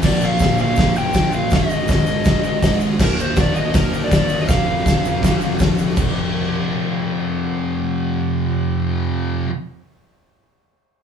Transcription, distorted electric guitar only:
0.03 A#2 F3 A#3
0.41 A#2 F3 A#3
0.60 F3 A#3
0.96 F3 A#3
1.15 A#2 F3 A#3
1.52 G#2 D#3 G#3
1.89 G#2 D#3 G#3
2.07 D#3 G#3
2.44 D#3 G#3
2.61 G#2 D#3 G#3
2.99 D#3 A#3 D#4
3.37 D#3 A#3 D#4
3.57 A#3 D#4
3.93 A#3 D#4
4.12 D#3 A#3 D#4
4.50 F2 C3 F3
4.86 F2 C3 F3
5.05 C3 F3
5.42 C3 F3
5.60 F2 C3 F3
5.95 F2 C3 F3

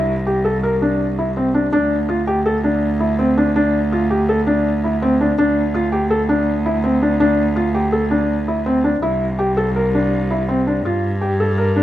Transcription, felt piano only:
Already playing: E4
0.26 G4
0.45 A4
0.63 A#4
0.82 D4
1.19 E4
1.37 C4
1.54 D4
1.73 D4
2.09 F4
2.27 G4
2.46 A4
2.64 D4
3.00 E4
3.19 C4
3.37 D4
3.56 D4
3.92 F4
4.10 G4
4.29 A4
4.47 D4
4.84 E4
5.02 C4
5.21 D4
5.38 D4
5.74 F4
5.92 G4
6.10 A4
6.29 D4
6.66 E4
6.84 C4
7.02 D4
7.20 D4
7.56 F4
7.75 G4
7.92 A4
8.11 D4
8.48 E4
8.66 C4
8.84 D4
9.02 E4
9.39 G4
9.57 A4
9.76 A#4
9.95 D4
10.31 E4
10.49 C4
10.67 D4
10.85 F4
11.21 G4
11.40 A4
11.58 A#4
11.76 D4

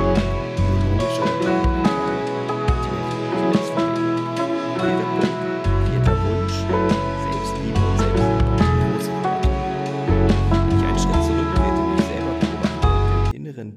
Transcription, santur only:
Already playing: E4 B4 C#5
1.22 B4
1.84 G#4
2.49 G#4
3.77 E4
4.39 E4
6.07 A4
6.73 B4
7.98 A4
8.60 G#4
9.24 F#4
10.51 E4
11.13 E4
12.83 G#4

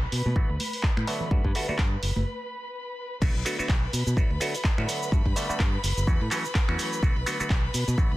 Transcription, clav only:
0.36 D3 F#3 A3 B3 F#4
1.07 D3 F#3 A3 B3 F#4
1.31 D3 G3 A3 B3 F#4
1.55 D3 G3 A3 B3 F#4
1.68 D3 G3 A3 B3 F#4
3.21 D3 F#3 A3 B3 F#4
3.45 D3 F#3 A3 B3 F#4
3.59 D3 F#3 A3 B3 F#4
4.16 D3 F#3 A3 B3 F#4
4.40 D3 F#3 A3 B3 F#4
4.78 D3 F#3 A3 B3 F#4
5.12 D3 G3 A3 B3 F#4
5.36 D3 G3 A3 B3 F#4
5.49 D3 G3 A3 B3 F#4
6.07 E3 F#3 A3 C#4 F#4
6.31 E3 F#3 A3 C#4 F#4
6.68 E3 F#3 A3 C#4 F#4
7.02 D3 F#3 A3 B3 F#4
7.26 D3 F#3 A3 B3 F#4
7.39 D3 F#3 A3 B3 F#4
7.97 D3 F#3 A3 B3 F#4

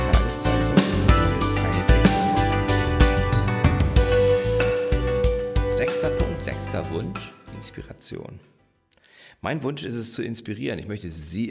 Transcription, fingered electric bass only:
0.45 A1
0.93 F#1
1.09 G1
1.25 F#1
1.41 G1
1.89 A1
2.37 G1
2.69 G1
2.84 E1
3.16 F#1
3.32 G1
3.64 F#1
3.96 G1
4.44 A1
4.92 B1
5.56 G1
6.04 F#1
6.20 G1
6.36 F#1
6.52 G1
7.00 A1
7.48 G1
8.11 B1
8.59 G1
8.75 F1
8.91 F#1

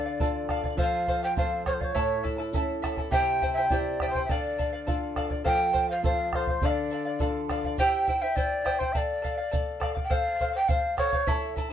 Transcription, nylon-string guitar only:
Already playing: D3
0.20 D4 F4 A4
0.77 F3
1.37 C4 F4 A4
1.95 A2
2.53 C#4 E4 A4
3.11 C3
3.71 C4 E4 G4
4.29 D3
4.87 D4 F4 A4
5.46 F3
6.03 C4 F4 A4
6.62 D3
7.20 D4 F4 A4

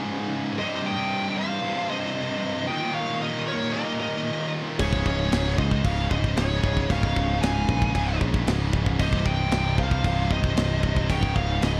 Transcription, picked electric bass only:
4.80 C#1
5.06 C#1
5.32 C#1
5.58 C#2
5.84 C#1
6.11 C#1
6.37 C#1
6.63 C#1
6.90 C#1
7.16 C#1
7.42 C#1
7.69 A#1
7.95 C#1
8.21 A#1
8.48 C#1
8.73 C#1
8.99 C1
9.26 C1
9.52 C1
9.78 C2
10.04 C1
10.30 C1
10.56 C1
10.83 C1
11.10 C#1
11.36 C#1
11.61 C#1

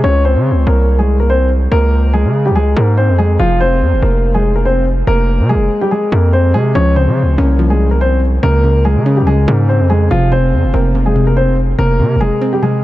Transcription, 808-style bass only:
0.04 C#2
0.36 C#3
0.51 C#2
0.67 C2
1.72 C#2
2.25 C#3
2.51 C#2
2.77 G#2
3.09 F2
3.40 F1
3.81 F2
3.93 F1
4.02 F1
5.07 F1
5.39 C3
5.55 F1
6.12 F2
6.54 C3
6.75 C#2
7.07 C#3
7.23 C#2
7.38 C2
8.43 C#2
8.96 C#3
9.22 C#2
9.48 G#2
9.80 F2
10.11 F1
10.53 F2
10.64 F1
10.74 F1
11.79 F1
12.00 C3
12.16 F1

